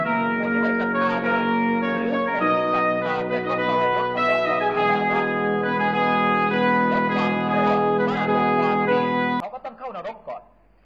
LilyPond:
<<
  \new Staff \with { instrumentName = "Trumpet section" } { \time 4/4 \key e \lydian \tempo 4 = 102 \tuplet 3/2 { ais'4 ais'8~ } ais'8 cis''16 ais'16 ais'4 cis''8 cis''16 ais'16 | dis''4 b'8 b'16 dis''16 b'4 e''8 dis''16 gis''16 | \tuplet 3/2 { gis'4 gis'8~ } gis'8 b'16 gis'16 gis'4 b'4 | \tuplet 3/2 { gis'4 gis'8~ } gis'8 b'16 gis'16 gis'4 b'4 | }
  \new Staff \with { instrumentName = "French horn section" } { \time 4/4 \key e \lydian \tuplet 3/2 { ais4 ais8~ } ais8 cis'16 ais16 ais4 cis'8 cis'16 ais16 | dis'4 b8 b16 dis'16 b4 e'8 dis'16 gis'16 | \tuplet 3/2 { gis4 gis8~ } gis8 b16 gis16 gis4 b4 | \tuplet 3/2 { gis4 gis8~ } gis8 b16 gis16 gis4 b4 | }
  \new Staff \with { instrumentName = "Trombone section" } { \clef bass \time 4/4 \key e \lydian <cis ais>2 <cis ais>4 <cis ais>4 | <b, b>4 <b, b>4 <b, b>2 | <b, b>2 <b, b>4 <b, b>4 | <b, b>2 <b, b>4 <b, b>4 | }
  \new Staff \with { instrumentName = "Tuba" } { \clef bass \time 4/4 \key e \lydian fis,,1 | b,,1 | e,,1~ | e,,1 | }
>>